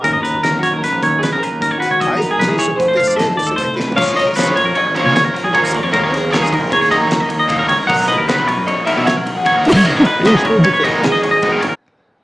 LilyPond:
<<
  \new Staff \with { instrumentName = "Clean electric guitar" } { \time 5/4 \key dis \phrygian \tempo 4 = 153 ais'16 dis''16 b'8 ais'8 cis''16 ais'16 b'8 cis''8 b'16 ais'16 b'8 ais'16 cis''16 b'16 cis''16 | dis''8 b'16 gis'16 b'16 gis'16 cis''8 b'16 c''16 f''16 d''16 ees''16 c''16 d''16 a'16 c''8 b'8 | eis''8 dis''16 ais'16 b'8 cis''16 ais'16 cis''8 ais'16 cis''16 cis''16 ais'8 gis'16 cis''16 ais'8 cis''16 | ais'16 cis''16 ais'8 cis''16 gis'16 ais'8 cis''16 cis''16 dis''16 cis''8 dis''16 cis''16 dis''8 ais'16 cis''16 ais'16 |
fis''8 dis''16 ais'16 b'8 cis''16 ais'16 cis''8 ais'16 cis''16 cis''16 ais'8 gis'16 cis''16 ais'8 cis''16 | ais'16 cis''16 b'8 dis''16 gis'16 ais'8 cis''16 cis''16 dis''16 cis''8 dis''16 cis''16 dis''8 ais'16 cis''16 ais'16 | }
  \new Staff \with { instrumentName = "Clean electric guitar" } { \time 5/4 \key dis \phrygian ais'8 ais'4 fis'8 ais'4 gis'8 ais'4 fis'8~ | fis'8 ais'4 gis'8 c''4 a'4. r8 | cis''8 cis''8 cis''4 dis''8 cis''4. ais'8 cis''8 | cis''8 gis'8 ais'4 gis'8 ais'4. r4 |
ais'8 b'8 b'4 dis''8 e''8 fis''8. fis''8. e''8 | dis''8 dis''4 cis''8 b'8 ais'8 gis'4. r8 | }
  \new Staff \with { instrumentName = "Clean electric guitar" } { \time 5/4 \key dis \phrygian << { <cis' dis' fis'>8 cis'16 dis'16 cis'8 cis'16 dis'16 cis'8 fis'8 cis'8 cis'16 dis'16 <cis' dis' fis'>8 cis'16 dis'16 | <b dis'>8 dis'4. <a ees' a'>8 ees'8 a8 ees'8 a8 a'8 | r1 r4 | r1 r4 |
r1 r4 | r1 r4 | } \\ { dis4 fis4. dis4. dis4 | e,4. e,8 f,4 f4. c8 | r1 r4 | r1 r4 |
r1 r4 | r1 r4 | } >> }
  \new Staff \with { instrumentName = "Overdriven electric guitar" } { \time 5/4 \key dis \phrygian r1 r4 | r1 r4 | <ais, eis ais cis'>8 r8 <ais, eis ais cis'>8 r4 <ais, eis ais cis'>8 r4 <ais, eis ais cis'>8 r8 | <dis fis ais dis'>8 r8 <dis fis ais dis'>8 r4 <dis fis ais dis'>8 r4 <dis fis ais dis'>8 r8 |
<dis fis b dis'>8 r8 <dis fis b dis'>8 r4 <dis fis b dis'>8 r4 <dis fis b dis'>8 r8 | <dis gis b dis'>8 r8 <dis gis b dis'>8 r4 <dis gis b dis'>8 r4 <dis gis b dis'>8 r8 | }
  \new Staff \with { instrumentName = "Fingered electric bass" } { \clef bass \time 5/4 \key dis \phrygian dis,8 dis,8 dis,8 r16 dis,16 r16 ais,,16 dis,8. ais,,16 r16 dis,8 r8 cis,16 | e,8 r8 b,,16 e8 b,,16 f,8 r16 f,16 a,16 r16 ees,8 c,8 r8 | ais,,8. cis,16 r16 ais,,8 eis,16 r16 gis,,8 ais,16 r16 ais,,8 gis,,16 r16 dis,8 eis,16 | dis,8. dis,8 dis,8 ais,,16 r16 dis,16 r16 dis,16 dis,16 r16 dis,8 dis,8 cis,8 |
b,,8. dis,16 r16 b,,8 fis,16 r16 ais,,8 b,16 r16 b,,8 ais,,16 r16 dis,8 fis,16 | gis,,8. gis,,8 gis,,8 dis,16 r16 gis,,16 r16 gis,,16 gis,,16 r16 gis,,8 gis,,16 r16 gis,,8 | }
  \new DrumStaff \with { instrumentName = "Drums" } \drummode { \time 5/4 <hh bd>8 hh8 <hh sn>8 <hh bd sn>8 <hh sn>8 <hh bd>8 <hh sn>8 hh8 <hh bd>8 <hh sn>8 | <hh bd>8 hh8 <hh sn>8 <hh bd sn>8 <hh bd>8 <hh bd>8 <hh sn>8 hh8 \tuplet 3/2 { <hh bd>16 r16 r16 sn16 r16 tomfh16 } | <cymc bd>8 <cymr sn>8 <cymr sn>8 cymr8 cymr8 cymr8 <cymr sn>8 <cymr sn>8 <bd cymr>8 cymr8 | <bd cymr>8 <cymr sn>8 <cymr sn>8 <bd cymr>8 <bd cymr sn>8 <bd cymr sn>8 <cymr sn>8 cymr8 <bd cymr sn>8 cymr8 |
<bd cymr>8 <cymr sn>8 <cymr sn>8 cymr8 cymr8 cymr8 <cymr sn>8 cymr8 <bd cymr sn>8 cymr8 | <bd cymr>8 cymr8 <cymr sn>8 <bd cymr>8 <bd cymr>8 <bd cymr sn>8 <cymr sn>8 cymr8 <bd cymr>8 cymr8 | }
>>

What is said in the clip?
hábito. Aí, quando isso acontecer, você vai ter consciência de que você caminha mais leve. Nossa, eu estou diferente.